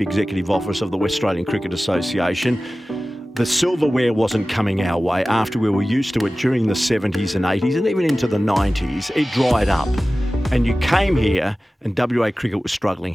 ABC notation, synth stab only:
X:1
M:4/4
L:1/16
Q:1/4=127
K:Bm
V:1 name="Synth stab"
[DEG]3 z [DEF]3 z [DEA]3 z [DEG]3 z | [B,DF]3 z [B,DE]3 z [B,DF]3 z [B,DF]3 z | [B,DF]3 z [B,DF]3 z [B,DF]3 z [B,DF]3 z | [B,EF]3 z [B,EF]3 z [B,EF]3 z [B,EA]3 z |
[B,EA]3 z [B,EA]3 z8 z | [B,DF]2 z [B,DF]3 z [B,DF]2 z [B,DF]3 z [DEA]2 |]